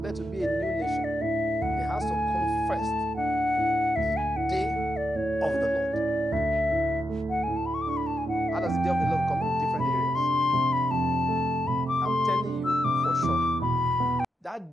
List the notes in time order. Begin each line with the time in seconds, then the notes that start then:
Already playing: D2 A2
0.03 A3
0.41 A2 D5
0.63 E5
0.82 D4 F#5
1.04 D5
1.21 A2 E5
1.61 D2 F#5
2.01 A3 G#5
2.40 A2
2.78 A3 A5
3.16 D4 F#5
3.57 A2
3.96 D2 E5
4.17 G#5
4.36 A2 F#5
4.76 A3
4.97 D5
5.15 A2 C#5
5.54 C#4
5.93 A2 D5
6.32 D2 E5
6.71 A2
7.10 A3
7.30 F#5
7.43 G#5
7.48 A2
7.56 A5
7.66 B5
7.74 C#6
7.82 D6
7.87 D4 C#6
7.97 B5
8.07 A5
8.18 G#5
8.26 A2 F#5
8.49 E5
8.65 F2 G5
9.03 C3
9.41 A3 A5
9.79 C3 B5
10.15 D4 C6
10.53 C3
10.73 B5
10.91 F2 A5
11.28 A3
11.67 C3 B5
11.88 D6
12.05 A3 C6
12.46 D4
12.65 E6
12.84 C3 D6
13.04 E6
13.23 E2 D6
13.62 B2 B5
14.00 B3
14.20 G5